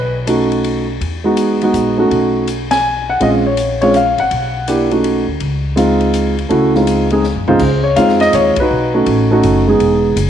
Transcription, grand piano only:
0.00 0.13 B4 medium
0.27 0.83 A3 soft
0.27 0.83 C#4 soft
0.27 0.84 D#4 soft
0.27 0.84 F#4 soft
1.24 1.59 G#3 medium
1.24 1.59 B3 soft
1.24 1.59 D#4 soft
1.24 1.59 F#4 medium
1.63 1.96 G#3 soft
1.63 1.97 B3 soft
1.63 1.97 D#4 soft
1.63 1.97 F#4 medium
1.98 2.45 A3 medium
1.98 2.45 C#4 soft
1.98 2.45 D#4 soft
1.98 2.46 F#4 medium
2.71 3.09 G#5 loud
3.10 3.21 F#5 medium
3.20 3.42 G#3 medium
3.20 3.42 C4 soft
3.20 3.42 C#4 soft
3.20 3.43 F4 medium
3.20 3.27 D#5 medium
3.46 3.80 C#5 medium
3.81 3.93 G#3 medium
3.81 3.93 C4 medium
3.81 3.94 C#4 soft
3.81 3.94 F4 medium
3.81 3.94 C#5 medium
3.96 4.19 F5 medium
4.20 4.88 F#5 medium
4.68 4.89 A#3 soft
4.68 4.89 D4 soft
4.68 4.89 E4 soft
4.68 4.89 G4 medium
4.91 5.23 A3 soft
4.91 5.23 C#4 soft
4.91 5.23 D#4 soft
4.91 5.23 F#4 soft
5.76 6.32 G#3 medium
5.76 6.32 C4 medium
5.76 6.33 D#4 soft
5.76 6.33 F4 medium
6.49 6.71 A3 medium
6.49 6.71 C#4 soft
6.49 6.72 E4 medium
6.49 6.72 F#4 medium
6.75 7.06 G#3 medium
6.75 7.06 C4 soft
6.75 7.07 D#4 soft
6.75 7.07 F4 medium
7.11 7.22 G#3 medium
7.11 7.23 C4 soft
7.11 7.23 D#4 soft
7.11 7.23 G#4 medium
7.48 7.59 C#3 medium
7.48 7.59 G#3 medium
7.48 7.59 C4 medium
7.48 7.59 D#4 medium
7.48 7.59 F4 medium
7.48 7.83 G#4 medium
7.48 7.81 C5 medium
7.84 7.97 C#5 medium
7.96 8.52 G#3 medium
7.96 8.53 C4 medium
7.96 8.53 D#4 medium
7.96 8.53 F4 medium
7.96 8.21 F5 medium
8.21 8.32 D#5 loud
8.35 8.58 C#5 medium
8.60 8.93 D#4 medium
8.60 8.94 F#4 soft
8.60 8.92 B4 medium
8.94 9.28 A3 soft
8.94 9.28 C#4 soft
8.94 9.28 D#4 soft
8.94 9.29 F#4 medium
9.31 9.65 A3 medium
9.31 9.65 C#4 medium
9.31 9.65 D#4 medium
9.31 9.66 F#4 medium
9.68 10.14 G#3 medium
9.68 10.14 B3 soft
9.68 10.15 D#4 soft
9.68 10.15 G#4 medium

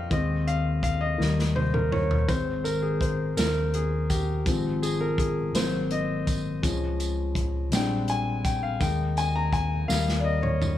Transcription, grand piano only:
0.00 0.13 A#4 medium
0.00 0.13 C5 medium
0.00 0.13 C#5 medium
0.00 0.13 D5 medium
0.00 0.12 D#5 medium
0.00 0.13 F5 medium
0.00 0.13 G5 medium
0.10 1.16 D#3 soft
0.10 1.16 G#3 soft
0.10 1.16 C4 medium
0.10 0.45 D#5 medium
0.47 0.82 F5 medium
0.83 1.02 F5 medium
1.01 1.57 D#5 medium
1.18 1.67 D#3 soft
1.18 1.68 G3 soft
1.18 1.68 A#3 soft
1.56 1.75 C5 medium
1.74 1.93 A#4 medium
1.92 2.30 C#5 medium
2.28 2.77 D#3 soft
2.28 2.77 G#3 soft
2.28 2.77 C4 medium
2.28 2.66 C5 medium
2.64 2.69 A#4 medium
2.82 3.01 G#4 medium
3.01 3.38 C5 medium
3.37 3.75 A#4 medium
3.74 4.11 G#4 medium
4.10 4.84 G4 medium
4.46 5.51 F3 medium
4.46 5.51 G#3 soft
4.46 5.51 C4 medium
4.82 5.01 G#4 medium
5.01 5.19 A#4 medium
5.19 5.56 G#4 medium
5.54 6.59 F#3 medium
5.54 6.59 A#3 soft
5.54 6.60 C4 medium
5.54 5.92 C5 medium
5.92 6.96 D#5 medium
6.63 7.11 F3 soft
6.63 7.11 G#3 soft
6.63 7.12 C#4 medium
7.72 8.77 G3 medium
7.72 8.77 G#3 soft
7.72 8.77 C4 soft
7.72 8.77 D4 medium
7.72 8.11 G5 medium
8.10 8.46 G#5 medium
8.45 8.63 G5 medium
8.63 8.81 F5 medium
8.80 9.85 G#3 medium
8.80 9.85 A#3 soft
8.80 9.86 D#4 medium
8.80 9.18 G5 medium
9.18 9.34 G#5 loud
9.36 9.54 A#5 medium
9.53 9.87 G#5 medium
9.88 10.37 G3 medium
9.88 10.37 A#3 soft
9.88 10.37 D#4 medium
9.88 10.21 F5 medium
10.20 10.25 D5 medium
10.24 10.44 D#5 medium
10.42 10.77 C#5 medium

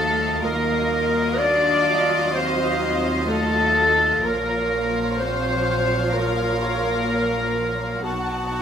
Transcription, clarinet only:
0.00 0.43 A4 medium
0.44 1.40 A#4 medium
1.39 2.36 D5 medium
2.34 3.01 C5 medium
3.29 4.27 A4 medium
4.25 5.19 A#4 medium
5.20 6.16 C5 medium
6.14 8.05 A#4 medium
8.04 8.62 F#4 medium

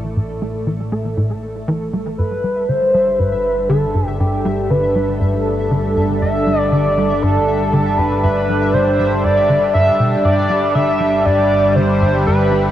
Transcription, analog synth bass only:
0.16 0.40 A2 medium
0.42 0.66 A3 medium
0.67 0.83 E3 medium
0.92 1.08 A3 medium
1.17 1.34 A2 medium
1.68 1.92 E3 loud
1.93 2.09 G3 medium
2.19 2.42 G2 medium
2.44 2.68 G3 medium
2.69 2.85 D3 medium
2.94 3.10 G3 medium
3.19 3.35 G2 medium
3.70 3.86 D3 loud
3.95 4.04 G2 medium
4.20 4.44 G2 medium
4.45 4.69 G3 medium
4.70 4.87 D3 medium
4.95 5.12 G3 medium
5.21 5.37 G2 medium
5.71 5.87 D3 loud
5.96 6.06 G2 medium
6.22 6.46 G2 medium
6.47 6.71 G3 medium
6.72 6.88 D3 medium
6.97 7.14 G3 medium
7.23 7.39 G2 medium
7.73 7.89 D3 loud
7.98 8.08 G2 medium
8.24 8.47 G2 medium
8.49 8.73 G3 medium
8.74 8.90 D3 medium
8.99 9.15 G3 medium
9.24 9.40 G2 medium
9.49 9.59 D3 loud
9.75 9.91 G2 loud
10.00 10.16 B2 medium
10.25 10.49 G2 medium
10.50 10.74 G3 medium
10.75 10.92 D3 medium
11.00 11.17 G3 medium
11.26 11.42 G2 medium
11.76 11.92 D3 loud
12.01 12.11 G2 medium
12.26 12.51 G2 medium
12.52 12.72 G3 medium

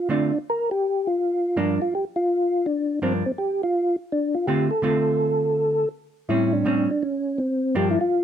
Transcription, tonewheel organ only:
0.11 0.38 D4 medium
0.50 0.70 A#4 medium
0.71 1.08 G4 loud
1.07 1.57 F4 medium
1.57 1.80 D4 medium
1.82 1.94 F4 medium
1.95 2.05 G4 medium
2.16 2.67 F4 medium
2.66 2.99 D4 medium
3.03 3.13 C4 medium
3.26 3.32 C4 medium
3.38 3.62 G4 loud
3.63 3.96 F4 medium
4.12 4.35 D4 medium
4.34 4.46 F4 medium
4.47 4.69 G4 medium
4.71 5.89 A4 medium
6.29 6.53 E4 medium
6.53 6.90 D4 medium
6.91 7.03 D4 medium
7.03 7.40 C#4 medium
7.38 7.76 C4 medium
7.76 7.89 G4 loud
7.91 7.99 E4 medium
8.01 8.23 F4 loud

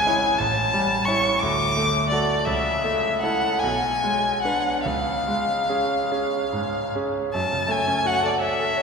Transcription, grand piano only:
0.00 0.38 C#2 soft
0.00 0.27 G#3 soft
0.07 0.37 E4 soft
0.07 0.37 C#5 soft
0.40 1.38 A1 soft
0.74 1.28 G3 soft
1.08 1.38 E4 soft
1.08 1.39 C#5 soft
1.43 2.42 D2 medium
1.77 2.31 A3 soft
2.12 2.43 F#4 soft
2.12 2.43 A4 soft
2.47 3.58 C#2 soft
2.84 3.46 A3 soft
3.23 3.58 E4 soft
3.23 3.58 A4 soft
3.63 4.81 B1 soft
4.04 4.68 G#3 soft
4.45 4.81 D4 soft
4.45 4.81 B4 soft
4.86 7.30 C#2 soft
5.27 5.94 G#3 soft
5.69 6.07 C#4 soft
5.69 6.07 G#4 soft
6.12 6.49 C#4 soft
6.12 6.49 G#4 soft
6.53 7.18 G#2 soft
6.95 7.30 C#4 soft
6.95 7.30 G#4 soft
7.34 8.82 F#2 soft
7.52 7.80 C#3 soft
7.68 7.97 A3 soft
7.87 8.15 C#4 soft
8.05 8.33 F#4 soft
8.23 8.51 A4 soft
8.41 8.70 C#5 soft
8.60 8.82 A4 soft
8.77 8.82 C#5 soft

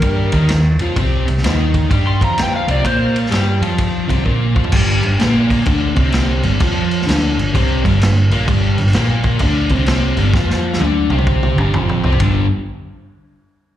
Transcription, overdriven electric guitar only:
0.03 0.32 G3 medium
0.03 0.33 G4 medium
0.34 0.49 D#3 medium
0.34 0.50 D#4 loud
0.50 0.74 D#3 medium
0.81 0.96 F3 medium
0.81 0.97 F4 loud
0.97 1.25 C3 loud
0.97 1.27 C4 loud
1.27 1.40 C3 medium
1.44 1.90 D#3 medium
1.44 1.91 D#4 loud
1.90 2.20 G3 loud
1.90 2.20 G4 medium
2.21 2.67 F3 medium
2.21 2.67 F4 loud
2.68 2.84 C3 medium
2.68 2.85 C4 loud
2.84 3.30 A#3 medium
2.84 3.31 A#4 loud
3.30 3.61 G3 loud
3.30 3.61 G4 loud
3.61 4.08 F3 medium
3.61 4.08 F4 loud
4.08 4.24 C3 medium
4.08 4.25 C4 loud
4.25 4.55 A#2 loud
4.25 4.55 A#3 loud
4.55 4.72 F3 loud
4.55 4.72 F4 loud
4.72 5.01 G2 medium
4.72 5.02 G3 loud
5.02 5.16 G2 medium
5.19 5.66 A#2 loud
5.19 5.66 A#3 loud
5.66 5.95 D3 medium
5.66 5.96 D4 loud
5.95 6.42 C3 medium
5.95 6.43 C4 loud
6.44 6.60 G2 medium
6.44 6.60 G3 loud
6.61 7.06 F3 medium
6.61 7.06 F4 loud
7.06 7.36 D3 medium
7.06 7.36 D4 loud
7.36 7.50 G2 medium
7.53 7.83 C3 loud
7.53 7.83 C4 loud
7.84 8.00 G2 medium
7.84 8.00 G3 loud
8.02 8.25 G2 medium
8.32 8.47 A#2 medium
8.32 8.47 A#3 loud
8.47 8.77 G2 medium
8.47 8.77 G3 loud
8.79 8.91 G2 medium
8.96 9.41 A#2 medium
8.96 9.41 A#3 loud
9.42 9.70 D3 medium
9.42 9.71 D4 loud
9.71 10.17 C3 medium
9.71 10.17 C4 loud
10.19 10.34 G2 medium
10.19 10.34 G3 loud
10.35 10.80 F3 medium
10.35 10.81 F4 loud
10.80 11.10 D3 loud
10.80 11.10 D4 loud
11.11 11.57 C3 medium
11.11 11.57 C4 loud
11.57 11.73 G2 medium
11.57 11.74 G3 loud
11.74 12.03 F2 medium
11.74 12.03 F3 loud
12.04 12.20 C3 loud
12.04 12.21 C4 loud
12.20 12.45 G2 medium
12.20 12.45 D3 loud
12.20 12.45 G3 loud

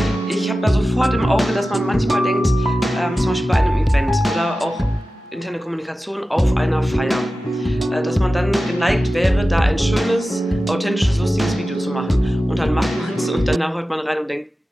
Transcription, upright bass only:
0.67 1.15 B1 loud
1.22 1.36 B1 medium
1.94 2.08 A1 medium
2.45 2.76 B1 medium
3.17 3.34 B1 loud
3.53 4.01 F#1 loud
4.08 4.22 G#1 medium
4.79 4.93 A1 medium
6.38 6.86 B1 loud
6.94 7.08 B1 medium
7.65 7.79 A1 medium
8.16 8.47 B1 medium
8.89 9.06 B1 medium
9.24 9.72 F#1 loud
9.80 9.93 G#1 medium
10.51 10.65 A1 medium
11.02 11.50 G#1 medium
12.10 12.58 B1 loud
12.65 12.79 B1 medium
13.37 13.50 A1 medium

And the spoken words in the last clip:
Ich habe da sofort im Auge, dass man manchmal denkt, ähm, zum Beispiel bei einem Event oder auch interne Kommunikation auf einer Feier dass man dann geneigt wäre, da ein schönes, authentisches, lustiges Video zu machen. Und dann macht man es und danach hört man rein und denkt,